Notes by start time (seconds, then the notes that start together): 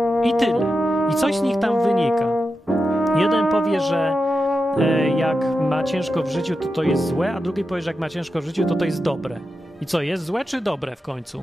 Already playing: D#2 D#3 A#3 F4 G4 D5
0.56 G3 D#4 G4
1.28 G3
1.64 A#3
2.67 G2 G3 A#3 C#4 D#4 F4
3.74 C#4
4.76 C3 C#3 G3 A#3 C4 E4
5.82 C#5
6.08 C5
6.34 A#4
6.60 G4
6.84 F2 F3 G#3
6.88 D#4 G4
8.58 F3 G3 D4 F4